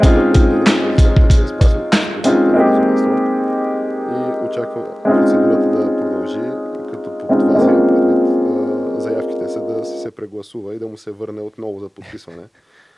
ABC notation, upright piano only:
X:1
M:4/4
L:1/8
Q:"Swing 16ths" 1/4=95
K:Bbdor
V:1 name="Upright piano"
[A,CDEF]6- [A,CDEF] [A,CDEF] | [A,B,CEG]8 | [A,CDEF]6- [A,CDEF] [A,CDEF] | [A,B,CDF]8 |]